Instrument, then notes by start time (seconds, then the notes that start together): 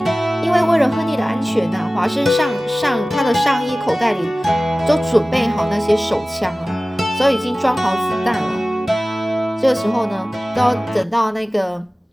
twelve-string acoustic guitar
Already playing: A3 F#4
0.05 A2 E4
0.61 C#4
0.92 A3
1.17 C#4
1.48 A4
1.72 F#4
2.04 A4
2.26 D3 D4 F#4 B4
2.58 F#4
2.82 F#4
3.11 D4 A4
3.34 G#4
3.69 D4
3.89 F#4
4.24 D4
4.44 E2 G#3 E4 G#4
4.79 E4
5.03 E4
5.33 G#3
5.58 E4
5.89 E4
6.13 E4
6.44 E4
6.67 F#2 A4
6.99 A4
7.54 C#4
7.77 F#4
8.10 A3 C#4
8.34 F#4
8.88 A2 E4
9.76 C#4
10.32 A3 C#4 E4
10.55 G#2
10.87 A2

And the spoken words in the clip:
因为为了亨利的安全呐，华生上上他的上衣口袋里都准备好那些手枪啊。所以已经装好子弹了。这个时候呢，都要等到那个